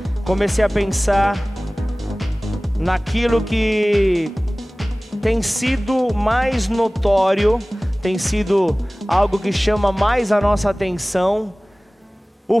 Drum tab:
HH |xxoxxxoxxxoxxxox|xxoxxxoxxxoxxxox|xxoxxxoxxxoxxxox|xxoxxxoxxxoxxxox|
CP |----x-------x---|----x-------x---|----x-------x---|----x-------x---|
BD |o---o---o---o---|o---o---o-o-o---|o---o---o---o---|o---o---o-o-o---|

HH |xxoxxxoxxxoxxxox|xxoxxxoxxxoxxxox|----------------|
CP |----x-------x---|----x-------x---|----------------|
BD |o---o---o---o---|o---o---o-o-o---|o---------------|